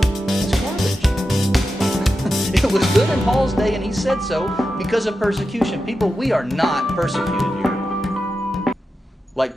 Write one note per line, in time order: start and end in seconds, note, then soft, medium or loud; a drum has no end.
0.00 0.11 G1 medium
0.00 0.77 G3 medium
0.00 0.77 D4 medium
0.00 0.78 E4 medium
0.00 0.78 A4 medium
0.00 kick loud
0.00 closed hi-hat medium
0.15 closed hi-hat medium
0.28 0.41 G2 medium
0.28 open hi-hat loud
0.41 0.51 G1 soft
0.41 closed hi-hat soft
0.41 high conga medium
0.53 0.61 G1 loud
0.53 kick loud
0.53 snare loud
0.53 closed hi-hat medium
0.67 closed hi-hat medium
0.79 0.95 G2 medium
0.79 open hi-hat medium
0.79 high conga medium
0.91 closed hi-hat soft
1.03 1.12 G1 medium
1.03 1.77 G3 medium
1.03 1.77 C4 medium
1.03 1.78 E4 medium
1.03 1.78 B4 medium
1.03 kick loud
1.03 closed hi-hat medium
1.17 closed hi-hat medium
1.17 high conga medium
1.30 1.56 G2 medium
1.30 open hi-hat medium
1.30 low conga medium
1.43 closed hi-hat medium
1.55 1.63 G1 medium
1.55 kick loud
1.55 snare loud
1.55 closed hi-hat loud
1.55 high conga medium
1.68 closed hi-hat medium
1.79 1.89 G2 medium
1.79 3.04 G3 medium
1.79 3.05 C4 medium
1.79 3.05 E4 medium
1.79 3.05 A4 medium
1.79 snare soft
1.79 open hi-hat medium
1.93 closed hi-hat medium
1.93 high conga medium
2.06 2.14 G1 medium
2.06 kick loud
2.06 closed hi-hat loud
2.19 2.29 G2 soft
2.19 closed hi-hat soft
2.19 low conga medium
2.31 2.44 G2 medium
2.31 open hi-hat loud
2.44 2.54 G1 soft
2.44 closed hi-hat soft
2.44 high conga medium
2.57 2.65 G1 loud
2.57 kick loud
2.57 snare medium
2.57 closed hi-hat loud
2.70 closed hi-hat medium
2.70 high tom medium
2.76 2.82 B4 medium
2.82 2.98 G2 medium
2.82 4.09 A4 loud
2.82 snare medium
2.82 open hi-hat medium
2.82 high conga medium
2.95 closed hi-hat medium
2.95 mid tom medium
3.07 7.11 G3 medium
3.07 7.12 D4 medium
3.07 7.12 F#4 medium
3.07 7.12 B4 medium
3.07 crash medium
3.07 impact medium
3.21 high conga medium
3.33 muted conga medium
3.33 low conga medium
3.58 snare loud
3.58 high conga medium
3.97 high conga medium
4.09 4.33 G4 medium
4.35 4.61 E4 medium
4.48 high conga medium
4.59 4.96 D4 medium
4.59 snare loud
4.84 high conga medium
5.24 high conga medium
5.37 muted conga medium
5.37 low conga medium
5.61 snare loud
5.61 high conga medium
6.01 high conga medium
6.25 low conga medium
6.51 muted conga soft
6.51 high conga medium
6.63 7.14 D5 medium
6.63 snare loud
6.89 high conga medium
7.02 low conga medium
7.13 8.73 G3 medium
7.13 8.73 D4 medium
7.13 8.73 E4 medium
7.13 7.56 B4 loud
7.13 8.73 B4 medium
7.27 high conga medium
7.39 muted conga medium
7.39 low conga medium
7.56 7.67 A4 loud
7.65 7.89 G4 medium
7.65 snare loud
7.65 high conga medium
7.90 8.14 G4 medium
8.04 high conga medium
8.16 8.73 B4 medium
8.54 high conga medium
8.67 snare loud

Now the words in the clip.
That's garbage. it was good in Paul's day, and he said so because of persecution. People, we are not persecuted here like